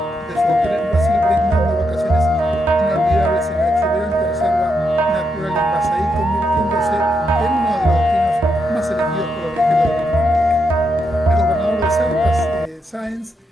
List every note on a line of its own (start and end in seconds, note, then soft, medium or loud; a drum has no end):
0.00 1.04 D#2 soft
0.00 1.67 A#2 medium
0.00 0.43 D#3 medium
0.35 0.66 F5 medium
0.35 tabla te medium
0.43 2.28 D#3 medium
0.50 tabla te medium
0.64 0.95 D#5 medium
0.64 tabla ke medium
0.78 tabla te medium
0.93 1.53 F5 medium
0.93 tabla tin medium
0.93 tabla ge medium
1.05 3.52 D#2 medium
1.23 tabla na medium
1.37 tabla ke medium
1.51 1.60 D#5 medium
1.51 tabla na medium
1.51 tabla ge medium
1.59 1.67 C5 medium
1.65 4.12 A#2 soft
1.65 1.71 F5 medium
1.70 1.95 D#5 medium
1.81 tabla ge soft
1.95 2.11 D#5 medium
2.10 2.41 F5 medium
2.10 tabla tin medium
2.10 tabla ge medium
2.28 2.91 D#3 medium
2.39 2.68 D#5 medium
2.39 tabla na medium
2.53 tabla ke medium
2.67 2.98 D#5 medium
2.67 tabla na medium
2.67 tabla ge medium
2.91 4.75 D#3 medium
2.96 3.28 F5 medium
2.96 tabla te medium
3.11 tabla ge soft
3.25 3.57 D#5 medium
3.25 tabla na medium
3.52 5.96 D#2 medium
3.52 3.85 F5 medium
3.82 4.12 D#5 medium
3.82 tabla na medium
4.12 6.58 A#2 medium
4.12 4.42 D#5 medium
4.12 tabla na medium
4.40 4.72 F5 medium
4.40 tabla tin medium
4.70 5.28 D#5 medium
4.75 5.36 D#3 medium
4.98 tabla na medium
5.36 7.20 D#3 medium
5.49 5.57 A#5 medium
5.56 6.14 G#5 medium
5.56 tabla na medium
5.85 tabla ke medium
5.96 10.24 D#2 medium
6.13 6.72 A#5 medium
6.13 tabla tin medium
6.13 tabla ge medium
6.42 tabla na medium
6.57 8.43 A#2 medium
6.57 tabla ke soft
6.70 7.28 G#5 medium
6.70 tabla na medium
7.00 tabla na medium
7.20 7.81 D#3 medium
7.28 7.37 G#5 medium
7.28 tabla na medium
7.28 tabla ge medium
7.36 7.44 F5 medium
7.42 7.87 G#5 medium
7.57 tabla te medium
7.81 9.03 D#3 medium
7.85 8.42 F5 medium
7.85 tabla tin medium
7.85 tabla ge medium
8.42 10.84 A#2 medium
8.42 9.24 D#5 medium
8.42 tabla tin medium
8.42 tabla ge medium
8.99 tabla na medium
9.03 9.65 D#3 medium
9.56 9.89 F5 loud
9.56 tabla te medium
9.65 11.45 D#3 medium
9.71 tabla te medium
9.85 10.15 D#5 medium
9.85 tabla ke medium
9.99 tabla te medium
10.13 10.72 F5 medium
10.13 tabla tin medium
10.13 tabla ge medium
10.24 12.64 D#2 medium
10.70 11.12 D#5 medium
10.70 tabla na medium
10.70 tabla ge medium
10.85 12.65 A#2 medium
10.99 tabla te medium
11.12 11.28 D#5 medium
11.12 tabla ge soft
11.26 11.56 F5 medium
11.26 tabla tin medium
11.26 tabla ge medium
11.45 12.05 D#3 medium
11.55 11.82 D#5 medium
11.82 12.13 D#5 medium
11.82 tabla na medium
11.82 tabla ge medium
12.05 12.65 D#3 medium
12.11 12.39 F5 medium
12.11 tabla te medium
12.25 tabla ge medium
12.39 12.45 F5 medium
12.39 tabla te medium
12.43 12.65 D#5 medium
12.53 tabla te medium